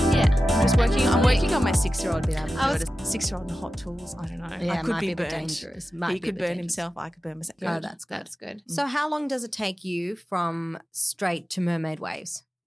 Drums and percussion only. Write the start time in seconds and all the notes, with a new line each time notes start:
0.12 closed hi-hat
0.24 kick, closed hi-hat
0.37 closed hi-hat
0.49 open hi-hat
0.62 closed hi-hat
0.74 kick, closed hi-hat
0.87 closed hi-hat
0.99 open hi-hat
1.12 closed hi-hat
1.24 kick, closed hi-hat
1.37 closed hi-hat
1.49 open hi-hat
1.62 closed hi-hat
1.73 kick, closed hi-hat
1.87 closed hi-hat
1.99 open hi-hat
2.12 closed hi-hat
2.23 kick, closed hi-hat
2.37 closed hi-hat
2.48 open hi-hat
2.62 closed hi-hat
2.73 kick, closed hi-hat
2.87 closed hi-hat
2.99 open hi-hat
3.12 closed hi-hat
3.24 kick, closed hi-hat
3.37 closed hi-hat
3.49 open hi-hat
3.62 closed hi-hat
3.74 kick, closed hi-hat
3.87 closed hi-hat
3.99 open hi-hat
4.12 closed hi-hat
4.24 kick, closed hi-hat
4.37 closed hi-hat
4.49 open hi-hat
4.62 closed hi-hat
4.74 kick, closed hi-hat
4.87 closed hi-hat
4.99 open hi-hat
5.12 closed hi-hat
5.24 kick, closed hi-hat
5.37 closed hi-hat
5.49 open hi-hat
5.62 closed hi-hat
5.74 kick, closed hi-hat
5.87 closed hi-hat
5.99 open hi-hat
6.12 closed hi-hat
6.24 kick, closed hi-hat
6.37 closed hi-hat
6.49 open hi-hat
6.62 closed hi-hat
6.74 kick, closed hi-hat
6.87 closed hi-hat
6.99 kick, open hi-hat
7.12 closed hi-hat
7.24 kick, closed hi-hat
7.37 closed hi-hat
7.49 open hi-hat
7.62 closed hi-hat